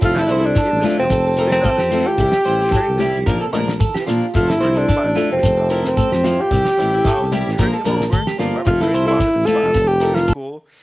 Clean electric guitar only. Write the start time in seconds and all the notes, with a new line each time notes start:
0.19 A4
0.31 C5
0.58 A4
0.85 F4
1.12 A4
1.26 A4
1.39 A#4
1.65 A4
1.79 G4
1.91 F4
2.33 G4
2.45 C5
2.72 A4
3.00 G4
3.26 A#4
3.41 A4
3.53 A#4
3.80 A4
3.95 G4
4.07 F4
4.48 A4
4.61 C5
4.89 A4
5.16 F4
5.43 A4
5.57 A4
5.70 A#4
5.97 A4
6.12 G4
6.24 F4
6.66 G4
6.79 muted clean electric guitar stroke
7.06 A4
7.33 G4
7.59 A#4
7.74 A4
7.85 A#4
8.13 A4
8.27 G4
8.40 F4
8.81 A4
8.95 C5
9.22 muted clean electric guitar stroke
9.49 F4
9.75 A4
10.01 A#4
10.29 A4